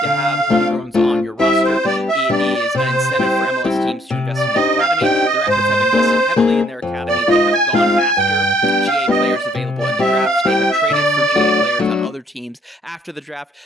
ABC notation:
X:1
M:3/4
L:1/8
Q:"Swing" 1/4=133
K:C
V:1 name="Accordion"
f3 z3 | e c d e d d | c4 z2 | [K:Cm] z d e f g e |
c4 z2 | z d e a f a | g3 f e d | z d =e f g e |
d4 z2 |]
V:2 name="Steel-string acoustic guitar"
D,2 [A,CDF] z [A,CDF] z | [G,CEG]2 [G,B,DG] z [G,B,DG] z | C,2 [G,CEG] z [G,CEG] z | [K:Cm] C,2 [CDEG] z [CDEG] z |
A,,2 [B,CEA] z [B,CEA] z | F,,2 [A,CEF] z [A,CEF] z | G,,2 [G,=B,DG] z [G,B,DG] z | C,2 [G,C=EG] z [G,CEG] z |
D,2 [^F,=A,D^F] z [F,A,DF] z |]